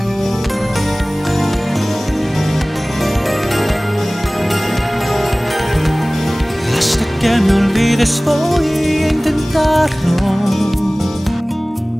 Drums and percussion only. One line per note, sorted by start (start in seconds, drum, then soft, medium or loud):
0.18 open hi-hat loud
0.45 kick loud
0.45 clap loud
0.73 open hi-hat loud
0.73 high conga medium
1.00 kick loud
1.26 finger snap medium
1.26 open hi-hat loud
1.26 low conga medium
1.41 high conga medium
1.54 kick loud
1.54 clap loud
1.81 open hi-hat loud
2.08 kick loud
2.08 high conga medium
2.35 open hi-hat loud
2.61 kick loud
2.61 clap loud
2.89 open hi-hat loud
2.89 high conga medium
3.15 kick loud
3.43 finger snap medium
3.43 open hi-hat loud
3.56 high conga medium
3.70 kick loud
3.70 clap loud
3.98 open hi-hat loud
4.24 kick loud
4.24 open hi-hat medium
4.24 high conga medium
4.51 open hi-hat loud
4.78 kick loud
4.78 clap loud
5.05 open hi-hat loud
5.05 high conga loud
5.33 kick loud
5.46 clap soft
5.59 finger snap medium
5.59 open hi-hat loud
5.59 low conga medium
5.73 kick medium
5.73 high conga medium
5.86 kick loud
5.86 clap loud
6.13 open hi-hat loud
6.40 kick loud
6.40 high conga medium
6.67 open hi-hat loud
6.93 kick loud
6.93 clap loud
7.21 open hi-hat loud
7.21 high conga medium
7.48 kick loud
7.48 shaker medium
7.75 finger snap medium
7.75 open hi-hat loud
7.75 shaker medium
7.90 high conga medium
7.90 shaker soft
8.03 kick loud
8.03 clap loud
8.03 shaker medium
8.30 open hi-hat loud
8.30 shaker medium
8.44 shaker soft
8.56 kick loud
8.56 open hi-hat medium
8.56 high conga medium
8.56 shaker medium
8.83 open hi-hat loud
8.83 shaker medium
8.98 shaker soft
9.10 kick loud
9.10 clap loud
9.10 shaker medium
9.25 shaker soft
9.38 open hi-hat loud
9.38 high conga medium
9.38 shaker medium
9.52 shaker soft
9.65 kick loud
9.65 shaker medium
9.92 finger snap medium
9.92 open hi-hat medium
9.92 low conga medium
9.92 shaker medium
10.06 high conga medium
10.06 shaker soft
10.18 kick loud
10.18 clap loud
10.18 shaker medium
10.46 open hi-hat loud
10.46 shaker medium
10.60 shaker soft
10.73 kick loud
10.73 high conga medium
10.73 shaker medium
11.00 open hi-hat loud
11.00 shaker medium
11.15 shaker medium
11.26 kick loud
11.26 clap loud
11.26 shaker medium